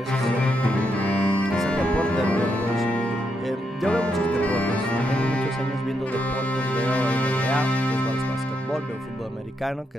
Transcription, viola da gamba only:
0.08 0.21 C3 loud
0.22 0.34 A#2 loud
0.35 0.48 C3 loud
0.64 0.73 A2 loud
0.72 0.79 G2 medium
0.77 0.91 A2 loud
0.91 1.47 G2 loud
1.49 1.79 F2 loud
1.77 2.05 E2 medium
2.06 2.22 F2 loud
2.06 2.08 G2 medium
2.21 2.38 G2 medium
2.36 2.65 A2 medium
2.65 3.20 A#2 loud
3.84 4.10 F2 loud
4.14 4.44 E2 medium
4.42 4.73 G2 loud
4.72 4.85 A2 medium
4.86 5.02 A#2 loud
5.00 5.85 C3 loud
6.13 9.17 C3 loud

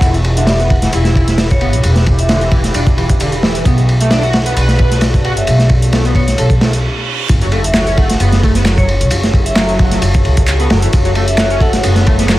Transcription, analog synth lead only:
0.02 0.14 E3 medium
0.37 0.46 D3 medium
0.47 0.59 G3 medium
0.60 0.70 B3 medium
0.83 0.89 E3 loud
0.93 1.37 E4 medium
1.61 1.69 B3 medium
2.29 2.37 D3 loud
2.41 2.48 E3 medium
2.52 2.60 E3 medium
2.75 2.82 D4 medium
2.98 3.05 E3 medium
3.20 3.28 D3 loud
3.43 3.65 E3 medium
3.66 3.77 B3 medium
4.01 4.10 A3 medium
4.11 4.22 D4 medium
4.23 4.33 F#4 medium
4.46 4.52 B3 loud
4.57 5.01 B4 medium
5.25 5.32 F#4 medium
5.93 6.01 A3 loud
6.05 6.12 B3 medium
6.16 6.23 B3 medium
6.38 6.46 A4 medium
6.61 6.66 A3 medium
7.42 7.46 F#3 medium
7.52 7.60 A3 medium
7.75 7.86 F#3 medium
7.87 7.96 C#4 medium
7.98 8.09 A3 medium
8.20 8.42 B3 medium
8.43 8.51 A3 medium
8.55 8.62 B3 loud
8.66 8.77 F#3 medium
8.78 8.84 F#3 medium
9.57 10.01 F#3 medium
10.60 10.66 B3 medium
10.70 10.75 F#3 medium
10.83 10.86 E3 medium
11.05 11.09 F#3 medium
11.16 11.23 A3 medium
11.39 11.50 F#3 medium
11.51 11.60 C#4 medium
11.61 11.73 A3 medium
11.84 12.06 B3 medium
12.07 12.14 A3 medium
12.19 12.25 B3 loud
12.29 12.38 F#3 medium

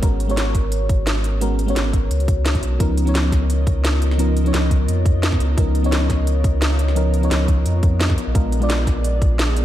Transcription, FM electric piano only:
0.00 0.02 G#3 loud
0.00 0.26 G#3 medium
0.00 0.02 B3 medium
0.00 0.27 B3 medium
0.00 0.03 C#4 medium
0.00 0.27 C#4 medium
0.00 0.03 F#4 medium
0.00 0.27 F#4 medium
0.00 0.03 A#4 loud
0.00 0.28 A#4 loud
0.00 0.31 C#5 loud
0.28 1.39 G#3 loud
0.28 1.39 B3 medium
0.28 1.40 C#4 medium
0.28 1.40 F#4 medium
0.28 1.40 C#5 loud
1.41 1.65 G#3 loud
1.41 1.66 B3 medium
1.41 1.66 C#4 medium
1.41 1.66 F#4 medium
1.41 1.66 A#4 loud
1.66 2.77 G#3 medium
1.66 2.78 B3 medium
1.66 2.78 C#4 medium
1.66 2.79 F#4 medium
1.66 2.79 C#5 loud
2.79 3.04 F3 loud
2.79 3.04 B3 medium
2.79 3.05 C#4 medium
2.79 3.05 D#4 medium
2.79 3.05 A#4 loud
3.05 4.16 F3 medium
3.05 4.17 B3 medium
3.05 4.17 C#4 medium
3.05 4.17 D#4 medium
3.05 4.18 C#5 loud
4.18 4.43 F3 medium
4.18 4.43 B3 medium
4.18 4.43 C#4 medium
4.18 4.44 D#4 medium
4.18 4.44 A#4 loud
4.44 5.55 F3 medium
4.44 5.55 B3 medium
4.44 5.56 C#4 medium
4.44 5.56 D#4 medium
4.44 5.57 C#5 loud
5.57 5.81 F3 medium
5.57 5.82 B3 medium
5.57 5.82 C#4 medium
5.57 5.82 D#4 medium
5.57 5.83 A#4 loud
5.83 6.94 F3 medium
5.83 6.94 B3 medium
5.83 6.94 C#4 medium
5.83 6.95 D#4 medium
5.83 6.95 C#5 loud
6.95 7.20 F3 loud
6.95 7.21 B3 medium
6.95 7.21 C#4 medium
6.95 7.21 D#4 medium
6.95 7.21 A#4 loud
7.21 7.80 F3 loud
7.21 7.81 B3 medium
7.21 7.81 C#4 medium
7.21 7.82 D#4 medium
7.21 7.82 C#5 loud
7.82 8.16 F3 medium
7.82 8.17 B3 medium
7.82 8.17 C#4 medium
7.82 8.17 D#4 medium
7.82 8.17 A#4 medium
8.34 8.59 G#3 medium
8.34 8.59 B3 medium
8.34 8.59 D4 medium
8.34 8.60 F4 medium
8.34 8.60 A#4 loud
8.60 9.65 G#3 loud
8.60 9.65 B3 medium
8.60 9.65 D4 medium
8.60 9.65 F4 medium
8.60 9.65 D5 loud

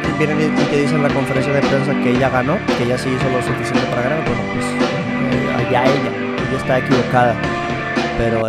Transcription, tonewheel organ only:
0.00 8.42 D5 medium
0.00 2.13 B5 medium
0.00 4.23 D6 medium
0.04 2.14 G4 medium
2.15 4.25 F4 medium
2.15 4.24 A5 medium
4.27 6.36 G4 medium
4.27 6.36 B5 medium
4.27 6.36 D6 medium
6.37 8.42 F4 medium
6.37 8.42 A5 medium
6.37 8.42 D6 medium

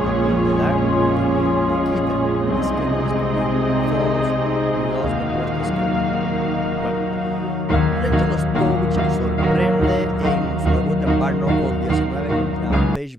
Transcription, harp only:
0.00 0.29 F3 soft
0.00 0.57 G#3 soft
0.00 0.95 C#4 soft
0.00 0.84 F4 soft
0.00 1.10 C#5 soft
0.04 2.53 A#2 soft
0.30 1.93 F3 soft
0.58 1.66 G#3 soft
0.85 1.39 F4 soft
1.11 2.52 C#5 soft
1.40 2.53 F4 soft
1.67 2.20 G#3 soft
1.94 2.52 F3 soft
2.21 3.03 G#3 soft
2.48 5.08 C3 soft
2.77 4.45 C4 soft
3.05 4.16 G#3 soft
3.33 3.87 D#4 soft
3.61 5.08 C5 soft
3.89 5.35 D#4 soft
4.17 4.73 G#3 soft
4.46 5.09 C4 soft
4.75 5.08 G#3 soft
5.05 7.70 D#3 soft
5.36 7.11 D#4 soft
5.66 6.82 F#3 soft
5.95 9.85 F5 soft
6.25 8.54 A#4 soft
6.83 7.42 F#3 soft
7.13 7.91 D#4 soft
7.43 8.12 F#3 soft
7.71 10.23 D#3 medium
7.92 10.02 D#4 soft
8.13 9.83 F#3 soft
8.55 8.96 A#4 medium
8.77 9.18 F#4 soft
8.98 9.40 A#4 soft
9.20 11.28 F#4 soft
9.41 11.07 A#4 soft
9.84 10.44 F#3 soft
10.03 10.65 D#4 soft
10.24 12.75 D#3 medium
10.45 12.31 F#3 soft
10.66 12.51 D#4 soft
11.08 11.49 A#4 soft
11.29 11.69 F#4 soft
11.50 11.89 A#4 soft
11.70 12.75 F#4 soft
11.90 12.75 A#4 soft
12.32 12.76 F#3 soft
12.53 12.96 D#4 soft
12.72 12.96 C#3 medium

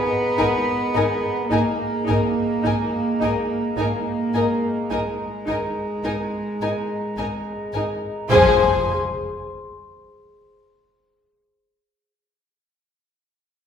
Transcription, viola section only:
0.37 0.45 D#4 soft
0.94 1.02 D#4 soft
1.50 1.58 D#4 soft
2.06 2.14 D#4 soft
2.63 2.71 D#4 soft
3.20 3.28 D#4 soft
3.77 3.85 D#4 soft
4.35 4.43 D#4 soft
4.90 4.98 D#4 soft
5.47 5.55 D#4 soft
6.04 6.12 D#4 soft
6.62 6.70 D#4 soft
7.18 7.26 D#4 soft
7.77 7.85 D#4 soft
8.33 8.96 G#4 medium

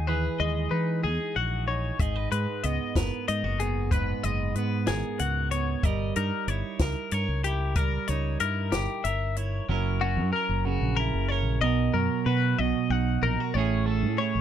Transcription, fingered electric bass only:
0.00 0.27 D#2 medium
0.40 0.67 D#2 medium
0.71 1.06 E3 medium
1.04 1.17 E2 medium
1.36 1.90 A#1 medium
1.99 2.27 G#1 medium
2.32 2.45 G#2 medium
2.64 2.78 C#2 medium
2.96 3.09 F#1 medium
3.29 3.42 G#2 medium
3.44 4.12 F#1 medium
4.24 4.51 F#1 medium
4.55 4.89 G#2 medium
4.88 5.02 G#1 medium
5.20 5.75 C#2 medium
5.83 6.11 G1 medium
6.17 6.30 G2 medium
6.48 6.62 G1 medium
6.79 6.94 C#2 medium
7.12 7.26 G2 medium
7.28 7.97 C#2 medium
8.09 8.36 C#2 medium
8.41 8.74 G2 medium
8.73 8.87 G1 medium
9.05 9.60 G1 medium
9.69 10.18 F#1 medium
10.17 10.31 F#2 medium
10.49 10.77 F#1 medium
10.82 11.09 A#1 medium
11.13 11.45 F#1 medium
11.45 11.59 A#1 medium
11.62 11.89 B1 loud
11.94 12.08 F#2 medium
12.26 12.54 B2 medium
12.59 12.72 B1 medium
12.90 13.18 B1 medium
13.22 13.36 A#1 medium
13.55 14.04 A1 medium
14.03 14.16 A2 medium
14.35 14.40 A1 medium

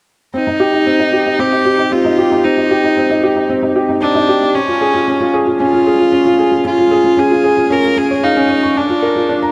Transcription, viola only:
0.35 1.41 D#4 medium
1.40 1.94 G4 medium
1.92 2.46 F4 medium
2.44 3.50 D#4 medium
4.01 4.56 D4 medium
4.54 5.34 C#4 medium
5.60 6.62 F4 medium
6.66 7.20 F4 medium
7.19 7.74 G#4 medium
7.72 7.99 A#4 medium
7.98 8.25 G#4 medium
8.23 8.78 D#4 medium
8.76 9.52 D4 medium

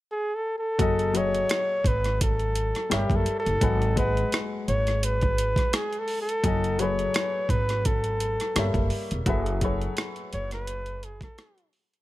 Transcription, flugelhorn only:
0.11 0.36 G#4 medium
0.35 0.57 A4 medium
0.59 1.18 A4 medium
1.17 1.89 C#5 loud
1.87 2.21 B4 medium
2.23 2.88 A4 medium
2.93 3.17 G4 medium
3.16 3.39 A4 medium
3.39 3.94 A4 medium
3.99 4.39 B4 medium
4.69 5.06 C#5 medium
5.04 5.77 B4 medium
5.75 6.00 G#4 medium
5.99 6.21 A4 medium
6.22 6.81 A4 medium
6.80 7.52 C#5 loud
7.50 7.88 B4 medium
7.86 8.91 A4 medium
10.33 10.51 C#5 medium
10.53 11.06 B4 medium
11.04 11.23 G#4 medium
11.24 11.71 A4 medium

